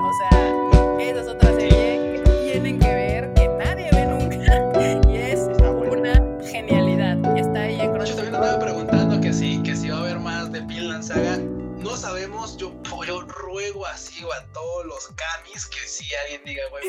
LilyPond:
<<
  \new Staff \with { instrumentName = "Soft synth lead" } { \time 4/4 \key b \minor \tempo 4 = 108 b''2~ b''8 r4. | r1 | r1 | r1 |
r1 | r1 | }
  \new Staff \with { instrumentName = "Felt piano" } { \time 4/4 \key b \minor << { r8 <d' fis' b' d'' fis''>8 r16 <d' fis' b' d'' fis''>8 r8. <d' fis' b' d''>8 <d' fis' b' d''>8 r8 | d''4 fis''4 e''4 fis''4 | fis''8 e''4 d''8 b'8 b'4 r8 | cis''4 fis''4 e''4 fis''32 e''32 fis''8. |
e''2. r4 | <d' fis' b' d''>1 | } \\ { r1 | fis'4 b'4 b'4 b'4 | b'8 g'4 fis'8 d'8 d'4 r8 | e'4 a'4 a'4 a'16 a'8. |
a'2. r4 | r1 | } >> }
  \new Staff \with { instrumentName = "Felt piano" } { \clef bass \time 4/4 \key b \minor r1 | r8 <b, fis d'>2~ <b, fis d'>8 <b, fis d'>8 r8 | r8 <b, d' fis'>8 r2. | <a, e cis'>1 |
<a, e cis'>4. r2 r8 | b,,1 | }
  \new DrumStaff \with { instrumentName = "Drums" } \drummode { \time 4/4 r8 <cymc bd sn>8 r16 <bd sn>8. r8 <bd sn>8 <cymc bd sn>4 | <cymc bd>8 hh8 <hh bd sn>8 <hh tomfh>8 <hh bd>8 <hh tomfh>8 <hh bd sn>16 tomfh16 <hh tomfh>8 | bd4 bd4 bd4 bd4 | r4 r4 r4 r4 |
r4 r4 r4 r4 | r4 r4 r4 r4 | }
>>